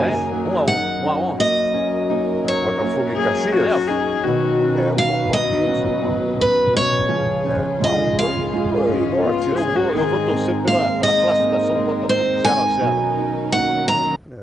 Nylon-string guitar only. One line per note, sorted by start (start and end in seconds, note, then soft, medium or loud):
0.00 1.36 F#2 medium
0.00 0.31 C#3 medium
0.00 0.31 F#3 medium
0.00 0.66 D#4 soft
0.00 1.03 F#4 medium
0.00 1.36 A#4 medium
0.31 2.44 F#3 medium
0.67 1.74 D#4 medium
1.03 2.09 F#4 medium
1.38 2.79 F#2 medium
1.74 3.53 C#4 medium
2.10 3.88 D#4 medium
2.44 3.14 F#3 medium
2.80 4.23 F#2 medium
3.16 4.23 F#3 medium
3.53 4.27 C#4 medium
3.89 4.24 D#4 medium
4.26 6.39 B2 medium
4.26 5.31 F#3 medium
4.26 4.60 D#4 medium
4.26 4.96 F#4 medium
4.26 7.07 C#5 medium
4.62 7.05 D#4 medium
4.97 7.05 F#4 medium
5.32 5.65 F#3 medium
5.66 6.00 F#3 medium
6.01 7.08 F#3 medium
6.73 7.09 B2 medium
7.09 8.52 C#3 medium
7.45 9.23 C#4 medium
7.81 9.59 F4 medium
8.17 8.87 G#3 medium
8.53 9.92 G#2 medium
8.88 9.91 G#3 medium
9.23 9.42 B3 medium
9.42 9.95 C#4 soft
9.60 9.91 F4 soft
9.95 12.77 G#2 medium
9.95 11.03 G#3 medium
9.95 10.32 C4 medium
9.95 10.68 D#4 medium
9.95 12.79 A#4 medium
10.33 12.10 C4 medium
10.69 12.46 D#4 medium
11.04 11.74 G#3 medium
11.38 12.77 D#3 medium
11.75 12.78 G#3 medium
12.11 12.78 C4 medium
12.48 13.17 D#4 soft
12.81 14.16 B2 medium
13.18 14.16 D#4 soft
13.88 14.16 F#3 medium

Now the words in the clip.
um. Um a um. Um a um. Botafogo e Caxias? É, um bom palpite, um a um. É, um a um. Tô, i- tô igual a ti. Eu vou, eu vou torcer pela, pela classificação do Botafogo, 0x0. É.